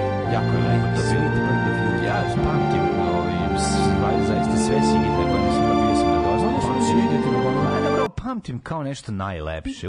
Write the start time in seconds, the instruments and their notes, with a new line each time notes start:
Already playing: double bass section G1, grand piano G1 G2 A3 A#3 D4 G4, cello section G3, violin section D4 G4 G5, clarinet D4, viola section G4, french horn section C5, flute G5, oboe A5
0.24 double bass section A#1, grand piano A#1 A#2, cello section F3, violin section D4 F5, viola section F4, french horn section G4, flute F5, oboe G5
0.61 grand piano A#3 D4 G4
0.95 grand piano A#2 D4 G4, cello section A3, viola section A4, violin section A5, flute A5
1.30 grand piano A#1 A#2, cello section A#3, french horn section F4, viola section A#4, flute A#5, violin section A#5
1.67 grand piano A#3 D4 G4
2.00 cello section F3, grand piano A#3 D4 G4, viola section F4, flute F5, violin section F5
2.35 double bass section D2, grand piano D2 D3, timpani D3, cello section G3, clarinet D4, violin section F4 G5, viola section G4, oboe F5, flute G5
2.72 grand piano A3 D4 F4
3.06 cello section F3, grand piano A3 D4 F4, viola section F4, violin section F5, flute F5
3.40 grand piano D2 D3, cello section G3, french horn section G4, viola section G4, violin section G5, flute G5
3.77 grand piano A3 D4 F4
4.11 cello section F3, grand piano A3 D4 F4, viola section F4, flute F5, violin section F5
4.45 grand piano D2 D3, cello section A3, violin section D4 A5, french horn section F4, viola section A4, flute A5
4.83 grand piano A3 D4 F4
5.15 grand piano A3 D4, cello section C4, viola section C5, violin section C6, flute C6
5.19 grand piano F4
5.51 grand piano D2 D3, cello section D4, viola section D5, violin section D6, flute D6
5.87 grand piano A3 D4 F4
6.20 cello section A3, grand piano A3 D4 F4, viola section A4, flute A5, violin section A5
6.55 grand piano G1 G2, double bass section G1, viola section A#3, cello section A#3, clarinet D4, violin section G4 A#5, french horn section G4, oboe G5, flute A#5
6.91 grand piano A#3 D4 G4
7.25 grand piano A3 D4 G4, cello section C4, viola section C5, flute C6, violin section C6
7.60 grand piano G1 G2, cello section D4, french horn section A4, viola section D5, violin section D6, flute D6
7.98 grand piano A3 D4 G4